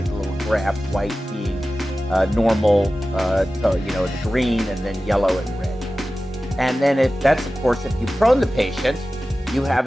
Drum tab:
RD |----------------|----------------|----------------|x-x-x-x-x-x-x-x-|
HH |x-x-x-o-x-x-x-x-|x-x-x-x-x-x-x-x-|x-x-x-o-x-x-x-x-|x-x-x-x-x-x-x-x-|
SD |--o-oo---o--o---|--o-oo------o---|--o-oo---o--oo--|--o-oo------o---|
BD |o---------o-----|o---------o-----|o-----o---o-----|o---------o-----|

RD |x-x-x-x-x-x-x-x-|x-x-x-x-x-x-x-x-|x-x-x-x-x-x-x-x-|
HH |x-x-x-o-x-x-x-x-|x-x-x-x-x-x-x-x-|x-x-x-o-x-x-x-x-|
SD |--o-oo---o--o---|--o-oo------o---|--o-oo---o--oo--|
BD |o---------o-----|o---------o-----|o---------o-----|